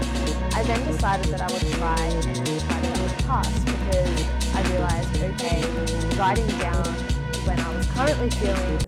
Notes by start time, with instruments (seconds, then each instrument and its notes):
Already playing: detuned saw bass B1, string section A3 D#4 C#5
0.02 snare, closed hi-hat, ride, shaker
0.15 snare, closed hi-hat, shaker
0.27 tonewheel organ D#3, closed hi-hat, shaker
0.51 closed hi-hat, ride, shaker
0.64 snare, shaker
0.75 snare, clap, closed hi-hat, shaker
0.89 tonewheel organ D#3
1.00 tonewheel organ A2, kick, closed hi-hat, ride, shaker
1.13 shaker
1.23 tonewheel organ D#3, kick, closed hi-hat, shaker
1.37 shaker
1.49 tonewheel organ B3, open hi-hat, ride, shaker
1.62 detuned saw bass A1, tonewheel organ D#3, kick, shaker
1.73 detuned saw bass A1, tonewheel organ E3, snare, clap, closed hi-hat, shaker
1.97 closed hi-hat, ride, shaker
2.10 shaker
2.22 tonewheel organ B2, swell, shaker
2.35 tonewheel organ B2, shaker
2.46 tonewheel organ D#3, closed hi-hat, ride, shaker
2.59 detuned saw bass D#2, shaker
2.70 snare, clap, closed hi-hat, shaker
2.83 tonewheel organ B3, snare, closed hi-hat
2.95 detuned saw bass B1, tonewheel organ F#3, snare, closed hi-hat, ride, shaker
3.08 shaker
3.19 detuned saw bass B1, string section B4, kick, closed hi-hat, shaker
3.44 closed hi-hat, ride, shaker
3.56 kick, high conga, low conga, shaker
3.67 tonewheel organ B2, snare, clap, closed hi-hat, shaker
3.80 low conga
3.93 kick, closed hi-hat, ride, shaker
4.05 snare, high bongo, shaker
4.17 tonewheel organ D#3, closed hi-hat, shaker
4.30 high conga
4.41 closed hi-hat, ride, shaker
4.54 snare, shaker
4.65 snare, clap, closed hi-hat, shaker
4.78 tonewheel organ D#3, low conga
4.90 tonewheel organ A2, kick, closed hi-hat, ride, high conga, shaker
5.02 high bongo, shaker
5.14 tonewheel organ D#3, kick, closed hi-hat, shaker
5.39 tonewheel organ B3, open hi-hat, ride, shaker
5.51 detuned saw bass A1, tonewheel organ D#3, kick, high conga, low conga, shaker
5.62 detuned saw bass A1, tonewheel organ E3, snare, clap, closed hi-hat, shaker
5.76 high bongo, low conga
5.87 closed hi-hat, ride, shaker
6.00 high bongo, shaker
6.11 tonewheel organ B2, snare, closed hi-hat, shaker
6.25 tonewheel organ B2, high conga
6.36 detuned saw bass B1, kick, closed hi-hat, ride, high bongo, shaker
6.48 detuned saw bass B1, snare, closed hi-hat, shaker
6.60 detuned saw bass B1, clap, shaker
6.73 tonewheel organ F#3, kick, closed hi-hat, high bongo, low conga
6.85 tonewheel organ E3, snare, closed hi-hat, ride, high conga, shaker
6.98 shaker
7.09 detuned saw bass B1, kick, closed hi-hat, shaker
7.33 closed hi-hat, ride, shaker
7.46 kick, high conga, low conga, shaker
7.58 tonewheel organ B2, snare, clap, closed hi-hat, shaker
7.72 low conga
7.82 kick, closed hi-hat, ride, shaker
7.95 snare, high bongo, shaker
8.07 tonewheel organ D#3, closed hi-hat, shaker
8.20 high conga
8.31 closed hi-hat, ride, shaker
8.44 snare, shaker
8.56 snare, clap, closed hi-hat, shaker
8.68 tonewheel organ D#3, low conga
8.80 tonewheel organ A2, kick, closed hi-hat, ride, high conga, shaker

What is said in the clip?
I then decided that I would try and write about my past because I realized, okay, writing down when I was currently feeling